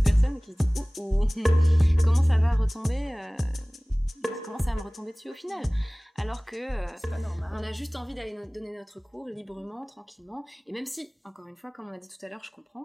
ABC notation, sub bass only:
X:1
M:4/4
L:1/8
Q:"Swing 16ths" 1/4=86
K:D#m
V:1 name="Sub bass" clef=bass
G,,, z2 D,,, D,,3 G,,, | z3 D,,, z D,,, z2 | G,,, z2 D,,, D,,3 G,,, | z3 D,,, z D,,, z2 |]